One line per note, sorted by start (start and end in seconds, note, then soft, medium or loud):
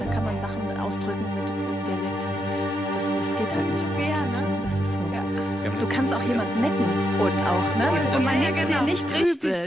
0.05 1.17 G1 soft
0.05 4.63 G2 soft
0.05 4.63 D4 soft
0.05 4.63 G4 soft
0.05 4.63 A#4 soft
0.05 3.48 F5 soft
3.51 6.93 E4 soft
3.51 6.93 E5 soft
4.66 5.78 G1 soft
4.66 9.24 G2 soft
4.66 9.24 D4 soft
4.66 9.24 G4 soft
4.66 9.24 A#4 soft
5.23 8.66 A#4 soft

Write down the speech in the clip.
Da ja. kann man Sachen ausdrücken mit dem im Dialekt. Das, das geht halt nicht auf Hochdeutsch. Ja, ne? ne? Das ist so. Ja. Du kannst auch jemand ganze- necken und auch ne? Voll, und das- man ja, nimmt ja, dir genau. nicht Richtig, übel.